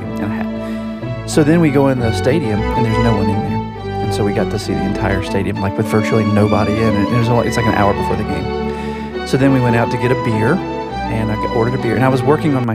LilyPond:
<<
  \new Staff \with { instrumentName = "Violin section" } { \time 6/8 \key d \major \tempo 4. = 67 e''4. e''8 fis''16 g''16 fis''8 | fis''8 a''16 g''16 b''16 a''16 b''8 a''16 g''16 a''8 | g''4 fis''8 g''8 a''16 b''16 a''8 | a''8 cis'''4 d'''8 cis'''16 b''16 cis'''16 a''16 |
b''4 a''16 g''16 fis''8 r4 | fis''8 a''4 b''8 a''16 g''16 a''8 | g''16 a''16 b''4 fis''8 g''16 a''16 g''8 | }
  \new Staff \with { instrumentName = "Violin section" } { \time 6/8 \key d \major << { <e' d''>4. <e' cis''>4 r8 | r2. | r2. | r2. |
r2. | r2. | r2. | } \\ { r4. e'8 fis'16 g'16 fis'8 | fis'8 a'16 g'16 b'16 a'16 b'8 a'16 g'16 a'8 | g'4 fis'8 g'8 a'16 b'16 a'8 | a'8 cis''4 d''8 cis''16 b'16 cis''16 a'16 |
b'4 a'16 g'16 fis'8 r4 | fis'8 a'4 b'8 a'16 g'16 a'8 | g'16 a'16 b'4 fis'8 g'16 a'16 g'8 | } >> }
  \new Staff \with { instrumentName = "Cello section" } { \time 6/8 \key d \major a,4. b,8 cis8 b,8 | a'2. | g'4. e'4. | d'2. |
fis'4. a'4. | fis'4. e'4. | d'4. fis'4. | }
  \new Staff \with { instrumentName = "Viola section" } { \time 6/8 \key d \major << { e'4. e'4 r8 | fis8 a16 g16 b16 a16 b8 a16 g16 a8 | g4 fis8 g8 a16 b16 a8 | d'4. a4.~ |
a4. a4. | b2. | b2. | } \\ { a4. a4 r8 | r2. | r2. | a2. |
fis2. | fis4. e4. | g4. a4. | } >> }
  \new Staff \with { instrumentName = "Double bass section" } { \clef bass \time 6/8 \key d \major a,,4. a,,4 r8 | fis,,8 a,,16 g,,16 b,,16 a,,16 b,,8 a,,16 g,,16 a,,8 | g,,4 fis,,8 g,,8 a,,16 b,,16 a,,8 | fis,4. e,4. |
d,2. | d,4. cis,4. | b,,4. a,,4. | }
>>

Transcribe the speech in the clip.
you and a hat. So then we go in the stadium and there's no one in there, and so we got to see the entire stadium like with virtually nobody in. And it was only, it's like an hour before the game. So then we went out to get a beer, and I ordered a beer, and I was working on my